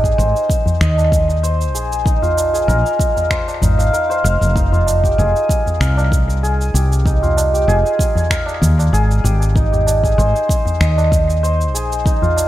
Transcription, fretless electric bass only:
0.00 0.15 G#1 medium
0.18 0.32 G#1 medium
0.81 1.74 D#2 medium
1.74 2.64 A#1 medium
2.68 2.82 A#1 medium
3.62 3.89 G#1 medium
4.24 4.39 F1 medium
4.41 5.15 F1 medium
5.18 5.32 F1 loud
5.80 6.71 C2 medium
6.74 7.64 C2 medium
7.68 7.82 F1 medium
8.62 8.89 D#2 medium
8.93 9.20 G#1 medium
9.24 10.14 G#1 medium
10.18 10.32 G#1 loud
10.80 11.74 D#2 loud
11.74 12.48 A#1 medium

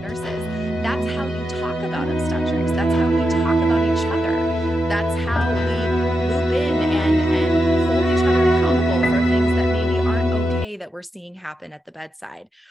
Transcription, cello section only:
0.37 1.32 A3 soft
1.36 2.02 B3 soft
2.03 2.69 D#4 medium
2.69 4.99 E4 medium
5.36 6.64 B3 medium
6.68 7.34 D#4 medium
7.36 8.02 E4 medium
8.02 8.69 F#4 medium
8.70 10.65 B3 medium

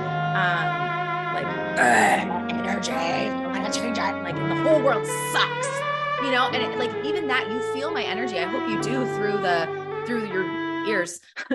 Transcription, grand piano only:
0.00 1.40 D#2 soft
0.00 1.41 G#3 soft
0.00 1.42 A#3 soft
0.00 1.43 C#4 soft
0.00 1.43 F#4 soft
1.40 2.14 F2 soft
1.40 2.13 G#3 soft
1.40 2.14 A#3 soft
1.45 2.16 C4 soft
1.45 2.17 G4 soft
2.13 3.55 F#2 soft
2.13 3.57 G#3 soft
2.13 3.58 A#3 soft
2.17 3.59 D#4 soft
2.17 3.60 F#4 soft
3.57 4.30 F#2 soft
3.57 4.31 G#3 soft
3.57 4.32 A#3 soft
3.62 4.33 D#4 soft
3.62 4.34 F#4 soft
4.30 6.48 D2 soft
4.30 6.49 F#3 soft
4.30 6.47 A3 soft
4.34 6.50 D4 soft
4.34 6.51 E4 soft
6.47 8.70 A1 soft
6.47 8.71 A3 soft
6.47 8.72 C#4 soft
6.52 8.73 E4 soft
8.71 11.04 G1 soft
8.71 11.05 A3 soft
8.71 11.06 B3 soft
8.76 11.06 D4 soft
8.76 11.06 F4 soft

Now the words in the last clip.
um like energy, like I change it. Like and the whole world sucks. You know, and it, like even that you feel my energy. I hope you do through the through your ears